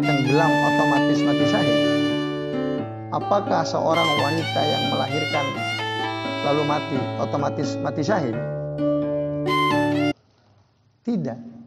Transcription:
0.00 2.77 D2 medium
0.00 0.69 D3 medium
0.00 0.25 F5 medium
0.26 0.97 A5 loud
0.45 1.38 D4 medium
0.70 2.08 D3 medium
0.96 1.16 D5 medium
1.14 1.82 F#4 medium
1.14 2.74 D5 loud
1.39 2.09 A2 medium
1.39 2.75 D4 medium
1.84 2.75 F#4 medium
2.09 2.78 D3 medium
2.53 2.75 C4 medium
2.78 4.16 A2 medium
3.21 3.90 G4 medium
3.46 4.83 C#4 medium
3.91 4.04 E4 medium
3.91 4.20 C6 loud
4.04 4.16 G4 soft
4.16 5.53 A2 medium
4.16 4.37 E4 medium
4.16 4.40 A5 loud
4.37 4.60 G4 medium
4.37 5.08 G5 medium
4.61 5.52 G4 medium
4.84 5.51 C#4 medium
5.09 5.35 F5 medium
5.30 5.52 E4 medium
5.30 5.55 C5 medium
5.55 6.93 A2 medium
5.55 5.80 F5 medium
5.79 6.05 A4 medium
5.99 8.28 G4 medium
6.03 7.36 E4 medium
6.25 6.68 C#4 medium
6.70 6.94 C#4 medium
6.95 8.32 A2 medium
6.95 7.38 C#4 medium
7.39 7.62 C#4 medium
7.63 8.28 C#4 medium
8.08 8.29 E4 medium
8.33 10.12 D2 medium
8.78 9.69 D4 medium
9.02 10.12 D3 medium
9.46 10.12 F#4 medium
9.46 9.72 C6 medium
9.70 10.12 A2 medium
9.70 10.12 D4 medium
9.70 9.92 A5 medium
9.93 10.12 F5 loud

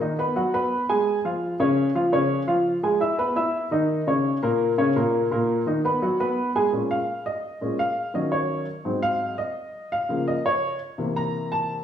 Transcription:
0.01 0.15 D#3 medium
0.01 0.15 D#4 medium
0.01 0.16 D#5 medium
0.19 0.33 B3 medium
0.19 0.33 B4 medium
0.19 0.33 B5 medium
0.36 0.50 F#3 medium
0.36 0.50 F#4 medium
0.36 0.51 F#5 medium
0.54 0.83 B3 medium
0.54 0.83 B4 medium
0.54 0.83 B5 medium
0.89 1.18 G#3 medium
0.89 1.18 G#4 medium
0.89 1.18 G#5 medium
1.25 1.53 F3 medium
1.25 1.53 F4 medium
1.25 1.54 F5 medium
1.60 1.88 C#3 medium
1.60 1.89 C#4 medium
1.60 1.89 C#5 medium
1.95 2.09 F3 medium
1.95 2.09 F4 medium
1.95 2.10 F5 medium
2.12 2.41 C#3 medium
2.12 2.41 C#4 medium
2.12 2.42 C#5 medium
2.47 2.76 F3 medium
2.47 2.77 F4 medium
2.47 2.77 F5 medium
2.83 2.98 G#3 medium
2.83 2.98 G#4 medium
2.83 2.98 G#5 medium
3.01 3.15 E4 medium
3.01 3.15 E5 medium
3.01 3.15 E6 medium
3.18 3.33 B3 medium
3.18 3.33 B4 medium
3.18 3.33 B5 medium
3.36 3.65 E4 medium
3.36 3.65 E5 medium
3.36 3.65 E6 medium
3.71 4.00 D#3 medium
3.71 4.01 D#4 medium
3.71 4.01 D#5 medium
4.07 4.36 C#3 medium
4.07 4.36 C#4 medium
4.07 4.36 C#5 medium
4.42 4.71 A#2 medium
4.42 4.71 A#3 medium
4.42 4.72 A#4 medium
4.78 4.92 C#3 medium
4.78 4.92 C#4 medium
4.78 4.93 C#5 medium
4.96 5.25 A#2 medium
4.96 5.25 A#3 medium
4.96 5.25 A#4 medium
5.31 5.60 A#2 medium
5.31 5.60 A#3 medium
5.31 5.60 A#4 medium
5.67 5.81 D#3 medium
5.67 5.81 D#4 medium
5.67 5.81 D#5 medium
5.85 5.99 B3 medium
5.85 5.99 B4 medium
5.85 5.99 B5 medium
6.02 6.16 F#3 medium
6.02 6.17 F#4 medium
6.02 6.17 F#5 medium
6.20 6.49 B3 medium
6.20 6.49 B4 medium
6.20 6.49 B5 medium
6.55 6.70 G#3 medium
6.55 6.70 G#4 medium
6.55 6.70 G#5 medium
6.72 6.96 A#2 medium
6.72 6.96 G#3 soft
6.72 6.96 C#4 medium
6.91 7.24 F5 medium
7.26 7.75 D#5 medium
7.61 7.77 A#2 soft
7.61 7.77 G#3 soft
7.61 7.78 C#4 medium
7.79 8.12 F5 medium
8.14 8.65 D#3 medium
8.14 8.65 F#3 soft
8.14 8.65 C#4 medium
8.14 8.32 D#5 medium
8.32 8.65 C#5 medium
8.85 9.36 G#2 medium
8.85 9.36 F#3 soft
8.85 9.36 C4 medium
9.03 9.36 F5 medium
9.38 9.88 D#5 medium
9.92 10.25 F5 medium
10.09 10.33 C#3 medium
10.09 10.33 F3 soft
10.09 10.33 A#3 medium
10.28 10.45 D#5 medium
10.46 10.78 C#5 medium
10.98 11.84 C3 medium
10.98 11.84 E3 soft
10.98 11.84 A#3 medium
11.16 11.49 A#5 medium
11.52 11.84 A5 medium

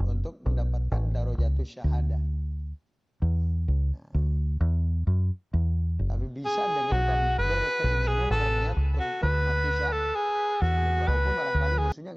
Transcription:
0.00 0.22 F#1 medium
0.46 0.89 B1 loud
0.92 1.35 A1 loud
1.38 1.60 C#2 medium
1.84 2.72 D2 loud
3.22 3.66 E2 medium
3.68 3.91 C#2 medium
4.15 4.58 D2 medium
4.61 5.04 E2 loud
5.07 5.29 F#2 medium
5.54 5.97 E2 loud
5.99 6.22 F#1 medium
6.45 6.93 G#4 loud
6.92 7.35 B1 loud
6.92 7.37 F#4 loud
7.38 7.60 F#1 medium
7.38 8.09 B4 loud
7.84 8.28 B1 medium
8.08 8.30 G#4 loud
8.30 8.74 A1 loud
8.30 8.69 A4 loud
8.77 8.99 C#2 medium
9.00 9.20 F#4 medium
9.23 10.11 D2 loud
9.23 9.94 B4 loud
9.92 10.17 A4 loud
10.15 10.63 G#4 loud
10.62 11.05 E2 medium
10.62 11.09 F#4 loud
11.08 11.30 C#2 medium
11.08 11.80 B4 loud
11.54 11.92 D2 medium
11.78 11.92 G#4 medium

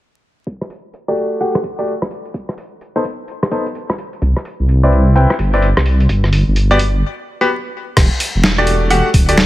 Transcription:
0.47 kick loud
0.47 closed hi-hat medium
0.61 cross-stick soft
0.70 open hi-hat loud
0.94 closed hi-hat medium
1.08 1.38 A3 medium
1.08 1.38 F#4 medium
1.08 1.38 G4 medium
1.08 1.38 D5 medium
1.17 open hi-hat medium
1.41 1.57 A3 medium
1.41 1.57 F#4 medium
1.41 1.57 G4 medium
1.41 1.57 F#5 medium
1.41 closed hi-hat medium
1.55 cross-stick medium
1.64 kick medium
1.64 open hi-hat loud
1.79 1.91 A3 medium
1.79 1.91 F#4 medium
1.79 1.91 G4 medium
1.79 1.91 D5 medium
1.79 closed hi-hat medium
1.87 closed hi-hat medium
2.02 kick loud
2.02 cross-stick medium
2.11 open hi-hat medium
2.25 closed hi-hat soft
2.34 kick loud
2.34 closed hi-hat medium
2.49 cross-stick soft
2.58 open hi-hat loud
2.81 closed hi-hat medium
2.96 3.03 B3 medium
2.96 3.03 D#4 medium
2.96 3.03 A4 medium
2.96 3.03 C5 loud
3.05 kick medium
3.05 open hi-hat medium
3.28 closed hi-hat medium
3.43 cross-stick medium
3.51 3.63 B3 medium
3.51 3.63 D#4 medium
3.51 3.63 A4 medium
3.51 3.63 C5 loud
3.51 kick loud
3.51 open hi-hat loud
3.66 closed hi-hat medium
3.75 closed hi-hat medium
3.90 kick loud
3.90 cross-stick medium
3.98 open hi-hat medium
4.13 closed hi-hat soft
4.22 4.34 C2 loud
4.22 kick loud
4.22 closed hi-hat medium
4.36 cross-stick soft
4.45 open hi-hat loud
4.60 5.26 C2 loud
4.69 closed hi-hat medium
4.83 5.13 C4 medium
4.83 5.14 E4 medium
4.83 5.13 B4 medium
4.83 5.14 D5 medium
4.92 open hi-hat medium
5.15 5.32 C4 medium
5.15 5.32 E4 medium
5.15 5.32 B4 medium
5.15 5.32 G5 loud
5.15 closed hi-hat medium
5.30 cross-stick medium
5.39 5.73 G1 medium
5.39 kick loud
5.39 open hi-hat medium
5.54 5.66 C4 medium
5.54 5.66 E4 medium
5.54 5.66 B4 medium
5.54 5.66 D5 medium
5.54 closed hi-hat medium
5.62 closed hi-hat medium
5.77 6.07 C2 medium
5.77 kick loud
5.77 cross-stick medium
5.86 open hi-hat medium
6.00 closed hi-hat soft
6.09 6.44 G1 medium
6.09 kick loud
6.09 closed hi-hat medium
6.24 cross-stick soft
6.33 open hi-hat loud
6.47 7.03 G1 loud
6.56 closed hi-hat medium
6.71 6.78 B3 medium
6.71 6.78 F#4 medium
6.71 6.78 G4 medium
6.71 6.78 D5 loud
6.79 kick medium
6.79 open hi-hat medium
7.41 7.48 B3 medium
7.41 7.48 F#4 medium
7.41 7.48 G4 medium
7.41 7.48 B4 medium
7.97 8.09 E1 loud
7.97 kick loud
7.97 cross-stick medium
7.97 closed hi-hat medium
7.97 crash medium
8.20 open hi-hat loud
8.35 9.01 E1 medium
8.44 snare loud
8.44 closed hi-hat medium
8.58 8.88 A3 medium
8.58 8.88 F#4 medium
8.58 8.88 G4 medium
8.58 8.88 D5 medium
8.58 claves medium
8.67 open hi-hat medium
8.90 9.07 A3 medium
8.90 9.07 F#4 medium
8.90 9.07 G4 medium
8.90 9.07 F#5 loud
8.90 closed hi-hat medium
9.14 9.45 D1 loud
9.14 kick loud
9.14 open hi-hat loud
9.29 9.41 A3 medium
9.29 9.41 F#4 medium
9.29 9.41 G4 medium
9.29 9.41 D5 medium
9.29 closed hi-hat medium
9.38 snare loud
9.38 closed hi-hat medium

